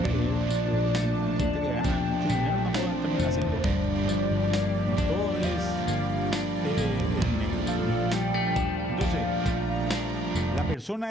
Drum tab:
TB |--x-x-x-x-x-x-x-|--x-x-x-x-x-x-x-|--x-x-x-x-x-x-x-|
SD |----o-------o---|----o-------o---|----o-------o---|
FT |o-----o-o------o|o-----o-o------o|o-----o-o------o|
BD |o-----o-o-------|o-----o---------|o-----o-o-o-----|